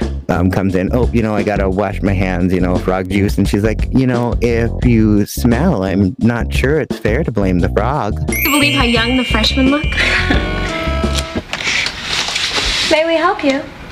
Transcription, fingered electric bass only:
0.02 0.17 C#2 medium
0.35 0.51 F#2 medium
0.70 muted fingered electric bass stroke soft
0.88 1.18 C#2 medium
1.39 muted fingered electric bass stroke soft
1.56 1.70 C#2 medium
1.92 2.06 F1 medium
2.07 2.37 F#1 medium
2.60 2.74 A#1 medium
2.76 2.92 F#1 medium
3.10 3.26 F#2 medium
3.45 muted fingered electric bass stroke soft
3.64 3.94 F#1 medium
4.33 4.47 F#1 medium
4.49 4.67 E1 medium
4.67 4.81 F1 medium
4.83 5.13 F#1 medium
5.37 5.51 C#2 medium
5.52 5.68 C#2 medium
5.88 6.03 F#2 medium
6.22 muted fingered electric bass stroke soft
6.40 6.70 C#2 medium
6.90 muted fingered electric bass stroke soft
7.08 7.22 C#2 medium
7.41 7.56 A#1 medium
7.57 7.88 B1 medium
8.10 8.25 D#2 medium
8.28 8.43 B1 medium
8.62 8.78 B2 medium
8.97 9.12 B1 medium
9.30 9.46 B1 medium
9.50 9.64 C#2 medium
9.84 10.00 D#1 medium
10.00 10.16 E1 medium
10.18 10.32 F1 medium
10.34 10.64 F#1 loud
10.86 11.00 C#2 medium
11.03 11.19 C#2 medium
11.37 11.41 F#2 loud

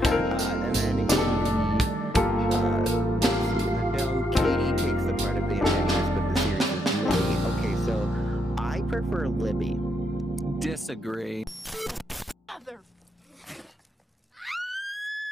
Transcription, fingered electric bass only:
0.04 0.70 F1 medium
0.75 1.07 G1 medium
1.09 1.76 F1 medium
2.15 2.82 G1 medium
2.86 4.32 A1 medium
4.37 5.15 F1 medium
5.19 5.59 G1 medium
5.62 6.54 F1 medium
7.09 10.71 A#1 medium

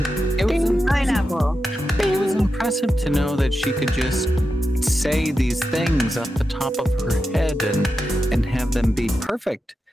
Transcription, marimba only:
0.05 0.15 F#4 medium
0.16 0.28 F#4 loud
0.41 0.48 D4 medium
0.54 0.64 B3 loud
0.79 0.89 B3 medium
0.90 1.02 B3 medium
1.15 1.27 B3 medium
1.40 1.53 B3 loud
1.53 1.64 B4 medium
1.78 1.88 D4 loud
2.14 2.22 B3 medium
2.27 2.38 D4 medium
2.52 2.62 B4 medium
2.64 2.77 B4 medium
2.88 3.01 B4 medium
3.02 3.08 A4 medium
3.27 3.37 D4 medium
3.38 3.51 A4 medium
3.63 3.76 B4 loud
3.76 3.87 B3 medium
4.01 4.11 F#4 medium
4.13 4.25 F#4 loud
4.38 4.45 D4 medium
4.51 4.61 B3 loud
4.76 4.86 B3 medium
4.87 4.99 B3 medium
5.12 5.24 B3 medium
5.37 5.50 B3 loud
5.50 5.60 B4 medium
5.75 5.85 C#4 loud
6.11 6.18 B3 medium
6.24 6.35 C#4 medium
6.49 6.59 B4 medium
6.61 6.73 B4 medium
6.85 6.97 B4 medium
6.99 7.05 A4 medium
7.23 7.34 C#4 medium
7.35 7.48 A4 medium
7.60 7.73 B4 loud
7.73 7.84 B3 medium
7.98 8.08 F#4 medium
8.09 8.22 F#4 loud
8.34 8.41 C#4 medium
8.47 8.58 B3 loud
8.72 8.82 B3 medium
8.83 8.96 B3 medium
9.08 9.21 B3 medium

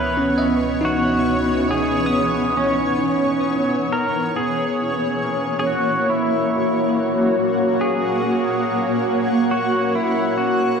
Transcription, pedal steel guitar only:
0.00 0.59 B4 medium
0.85 1.70 F#4 loud
1.71 2.60 G#4 medium
2.57 3.87 C#4 medium
3.93 4.36 A#4 loud
4.36 5.58 G#4 loud
5.59 5.66 G#4 medium
5.67 6.11 F#4 medium
6.10 7.35 E4 medium
7.81 9.58 G#4 medium
9.51 9.96 F#4 medium
9.95 10.40 E4 medium
10.38 10.80 F#4 medium

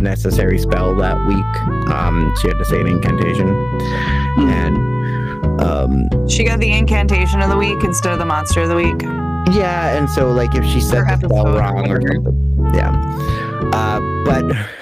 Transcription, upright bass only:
0.00 0.30 A1 medium
0.32 1.30 G1 medium
1.34 1.99 A1 medium
2.02 2.67 G1 medium
2.71 3.03 A1 medium
3.05 4.03 B1 medium
4.07 4.72 C#2 medium
4.75 5.27 B1 medium
5.30 muted upright bass stroke soft
5.43 5.77 D#2 medium
5.77 6.10 C2 medium
6.11 6.80 B1 loud
6.80 7.44 C#2 medium
7.47 7.80 D2 medium
7.82 8.14 A2 medium
8.16 8.48 F#2 medium
8.50 8.82 F2 medium
8.84 9.49 E2 loud
9.53 10.17 D#2 medium
10.21 10.85 C#2 medium
10.89 11.21 C2 medium
11.24 11.56 C2 medium
11.58 12.27 B1 loud
12.27 12.91 C#2 medium
12.94 13.26 D2 medium
13.28 13.60 A2 medium
13.62 13.94 F#2 medium
13.96 14.28 F2 medium
14.30 14.53 E2 loud

